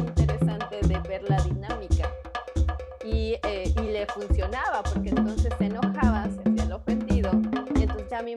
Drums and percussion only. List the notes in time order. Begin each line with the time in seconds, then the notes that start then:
0.07 djembe slap
0.17 bombo rim, bombo low, djembe bass, shekere
0.29 bombo rim, cowbell
0.51 bombo rim, djembe slap
0.61 bombo rim
0.73 cowbell
0.82 bombo low, djembe tone, djembe bass, shekere
0.94 bombo rim, djembe slap
1.05 cowbell
1.16 bombo rim
1.26 cowbell
1.37 bombo rim, bombo low, djembe slap, djembe bass, shekere
1.69 bombo rim, cowbell, djembe slap, djembe tone, shekere
1.90 bombo rim, bombo low, djembe bass, shekere
2.03 bombo rim, cowbell
2.25 bombo rim, djembe slap
2.35 bombo rim
2.48 cowbell
2.56 bombo low, djembe tone, djembe bass, shekere
2.68 bombo rim, djembe slap
2.79 cowbell
2.91 bombo rim
3.01 cowbell
3.12 bombo low, djembe slap, djembe bass
3.43 bombo rim, cowbell, djembe slap, djembe tone, shekere
3.56 djembe slap
3.65 bombo low, djembe bass, shekere
3.77 bombo rim, cowbell
3.87 bombo rim
3.99 bombo rim, djembe slap
4.09 bombo rim, shekere
4.21 bombo rim, cowbell, shekere
4.30 bombo low, djembe slap, djembe tone, djembe bass
4.41 bombo rim, djembe slap
4.51 bombo rim, cowbell, djembe slap, shekere
4.64 bombo rim, shekere
4.74 cowbell, shekere
4.85 bombo rim, bombo low, djembe bass, shekere
4.94 bombo rim, djembe bass
5.06 djembe bass, shekere
5.16 bombo rim, cowbell, djembe slap
5.28 djembe slap, shekere
5.36 bombo rim, bombo low, djembe bass, shekere
5.51 bombo rim, cowbell
5.70 bombo rim, djembe slap
5.83 bombo rim
5.94 cowbell
6.02 bombo low, djembe tone, djembe bass, shekere
6.14 bombo rim, djembe slap
6.25 cowbell
6.38 bombo rim
6.46 cowbell
6.58 bombo rim, bombo low, djembe slap, djembe bass, shekere
6.88 cowbell, djembe slap, djembe tone, shekere
7.01 djembe slap
7.10 bombo rim, bombo low, djembe bass, shekere
7.24 bombo rim, cowbell
7.44 bombo rim, djembe slap
7.56 bombo rim
7.67 cowbell
7.76 bombo low, djembe tone, djembe bass, shekere
7.87 bombo rim, djembe slap
7.99 cowbell
8.11 bombo rim
8.20 cowbell